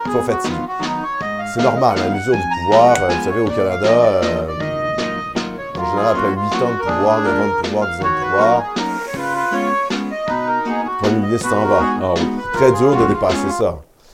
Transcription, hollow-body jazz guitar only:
\new Staff \with { instrumentName = "Hollow-body jazz guitar" } { \time 3/4 \key ees \minor \tempo 4 = 159 b,4 <dis fis b dis'>8 r8 <dis fis b dis'>8 r8 | aes,4 <ees aes ces' ees'>8 r8 <ees aes ces' ees'>8 r8 | f,4 <f aes ces' f'>8 r8 <f aes ces' f'>8 r8 | bes,4 <f bes d' f'>8 r8 <f bes d' f'>8 r8 |
ees4 <ges bes ees' f'>8 r8 <ges bes ees' f'>8 r8 | \key fis \major fis,4 <fis ais cis' eis'>8 r8 <fis ais cis' eis'>8 r8 | ais,4 <gis ais d' eis'>8 r8 <gis ais d' eis'>8 r8 | dis4 <fis ais cis' dis'>8 r8 <fis ais cis' dis'>8 r8 |
cis4 <gis b cis' eis'>8 r8 <gis b cis' eis'>8 r8 | b,4 <ais b dis' fis'>8 r8 <ais b dis' fis'>8 r8 | b,4 <gis b dis' fis'>8 r8 <gis b dis' fis'>8 r8 | cis4 <gis b cis' eis'>8 r8 <gis b cis' eis'>8 r8 | }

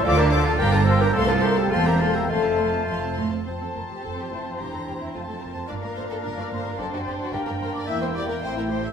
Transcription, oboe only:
\new Staff \with { instrumentName = "Oboe" } { \time 2/4 \key f \major \tempo 4 = 109 a'16 g'16 a'16 f'16 g'16 f'16 a'16 g'16 | a'16 f'16 g'16 e'16 f'16 g'16 f'16 e'16 | f'4. r8 | a''2 |
bes''4 a''4 | bes''2 | a''4 bes''4 | g''2 | }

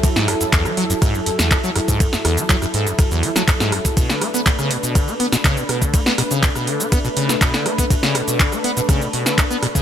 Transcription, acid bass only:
\new Staff \with { instrumentName = "Acid bass" } { \clef bass \time 4/4 \key b \dorian \tempo 4 = 122 fis,16 gis,16 fis,16 fis,16 e,16 fis16 fis16 fis,16 gis,16 fis,16 fis,16 e,16 fis16 fis16 fis,16 gis,16 | fis,16 fis,16 e,16 fis16 fis16 fis,16 gis,16 fis,16 fis,16 e,16 fis16 fis16 fis,16 gis,16 fis,16 fis,16 | b,16 d16 b16 b16 b,16 cis16 b,16 b,16 d16 b16 b16 b,16 cis16 b,16 b,16 d16 | b16 b16 b,16 cis16 b,16 b,16 d16 b16 b16 b,16 cis16 b,16 b,16 d16 b16 b16 |
b,16 cis16 b,16 b,16 d16 b16 b16 b,16 cis16 b,16 b,16 d16 b16 b16 b,16 cis16 | }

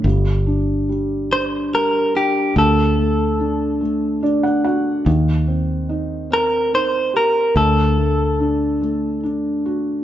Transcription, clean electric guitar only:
\new Staff \with { instrumentName = "Clean electric guitar" } { \time 6/8 \key g \minor \tempo 4. = 48 r4. c''8 bes'8 g'8 | a'2 r4 | r4. bes'8 c''8 bes'8 | a'2 r4 | }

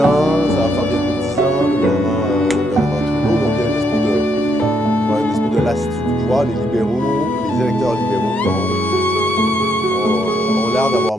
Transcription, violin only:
\new Staff \with { instrumentName = "Violin" } { \time 3/4 \key fis \minor \tempo 4 = 65 d''4. cis''8 fis'4 | d''2 a'4 | gis'4. b''8 a''4 | cis'''2 cis'''4 | }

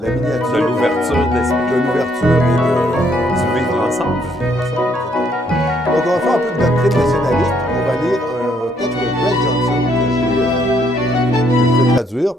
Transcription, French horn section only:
\new Staff \with { instrumentName = "French horn section" } { \time 3/4 \key b \major \tempo 4 = 165 << { dis'2. | fis'2. | gis'4 fis'4 f'4 | dis'4 dis'4 cis'8 r8 |
r4 dis'4 dis'4 | r4 dis'4 dis'4 | dis'4 d'4 e'4 | r4 dis'4 dis'4 |
\key b \minor d'2. | g'2. | d'2. | } \\ { b2.~ | b2. | b2 ces'4 | b4 b4 ais8 r8 |
r4 b4 b4 | r4 b4 b4 | gis4 aes4 ais4 | r4 b4 b4 |
b2.~ | b2. | b2. | } >> }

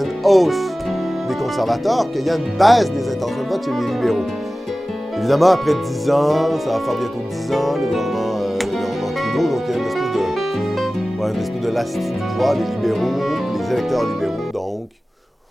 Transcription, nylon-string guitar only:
\new Staff \with { instrumentName = "Nylon-string guitar" } { \time 4/4 \key gis \minor \tempo 4 = 149 << { <a cis' fis'>4 <a cis' fis'>8 r8 <fis c' e'>2 | <e b dis'>4 r8 <e b dis'>4 <e b dis'>4. | <d' a' cis''>4 r8 <d' gis' bis'>4 <d' gis' bis'>4 <cis' gis' b'>8~ | <cis' gis' b'>4 <cis' gis' b'>4 <cis' gis' b'>4 r8 <cis' g' b'>8~ |
<cis' g' b'>4 <cis' g' b'>4 r8 <cis' g' b'>4 <b fis' ais'>8~ | <b fis' ais'>4 r8 <b fis' ais'>4. <b fis' ais'>8 r8 | <a cis' fis'>8 r8 <a cis' fis'>8 r8 <fis bis dis'>4 <fis bis dis'>4 | \key cis \minor <fis b e'>4. <fis b e'>4. <fis b e'>4 |
<fis a d'>8 r8 <fis a d'>4 <b d' gis'>4. r8 | } \\ { dis2 d2 | cis2 gis,2 | b2 ais2 | a2 e2 |
a2 e2 | gis2 dis2 | dis2 gis,2 | cis2 gis,2 |
b,2 e2 | } >> }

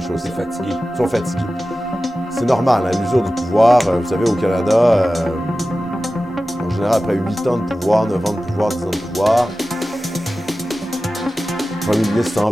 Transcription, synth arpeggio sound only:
\new Staff \with { instrumentName = "Synth arpeggio sound" } { \clef bass \time 4/4 \key c \phrygian \tempo 4 = 135 r16 f16 f16 f16 r16 g16 c'16 f16 r16 des'16 f16 f16 r16 f16 f16 f16 | r16 g16 c'16 f16 r16 des'16 f16 f16 r16 f16 f16 f16 r16 g16 c'16 f16 | r16 des'16 f16 f16 r16 f16 f16 f16 r16 g16 c'16 f16 r16 des'16 f16 f16 | r16 f16 f16 f16 r16 g16 c'16 f16 r16 des'16 f16 f16 r16 f16 f16 f16 |
r16 g16 c'16 f16 r16 des'16 f16 f16 r16 f16 f16 f16 r16 g16 c'16 f16 | r16 f16 f16 f16 r16 g16 c'16 f16 r16 des'16 f16 f16 r16 f16 f16 f16 | r16 g16 c'16 f16 r16 des'16 f16 f16 r16 f16 f16 f16 r16 g16 c'16 f16 | }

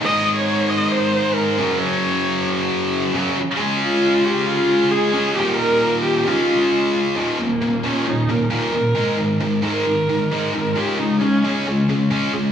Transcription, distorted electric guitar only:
\new Staff \with { instrumentName = "Distorted electric guitar" } { \clef bass \time 4/4 \key des \lydian \tempo 4 = 134 <aes, ees aes>2.~ <aes, ees aes>8 <ges, des ges>8~ | <ges, des ges>2. <ges, des ges>8 r8 | <des aes des'>2.~ <des aes des'>8 <des aes des'>8 | <ees, bes, ees>2 <des aes des'>2 |
<ees, bes, ees>8 <ees, bes,>8 <ees, bes,>8 <ees, bes, ees>8 <ees, bes,>8 <ees, bes,>8 <ees, bes, ees>8 <ees, bes,>8 | <aes, ees aes>8 <aes, ees>8 <aes, ees>8 <aes, ees aes>8 <aes, ees>8 <aes, ees>8 <aes, ees aes>8 <aes, ees>8 | <des aes des'>8 <des aes>8 <des aes>8 <des aes des'>8 <des aes>8 <des aes>8 <des aes des'>8 <des aes>8 | }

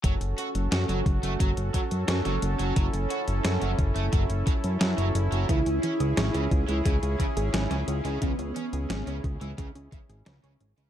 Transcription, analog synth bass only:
\new Staff \with { instrumentName = "Analog synth bass" } { \clef bass \time 4/4 \key fis \minor \tempo 4 = 88 fis,,16 fis,,16 r16 fis,,16 fis,16 fis,,16 fis,,16 fis,,16 fis,,16 fis,,16 r16 fis,16 fis,16 fis,,16 fis,,16 fis,,16 | fis,,16 fis,,16 r16 fis,,16 fis,16 fis,,16 fis,,16 fis,,16 fis,,16 fis,,16 r16 fis,16 fis,16 fis,,16 fis,,16 fis,,16 | cis,16 cis,16 r16 cis,16 gis,,16 cis,16 cis,16 cis,16 cis,16 cis,16 r16 gis,,16 gis,,16 cis,16 cis,16 cis,16 | cis,16 cis,16 r16 cis,16 gis,,16 cis,16 cis,16 cis,16 cis,16 cis,16 r16 gis,,16 cis,16 cis,16 gis,,16 cis,16 | }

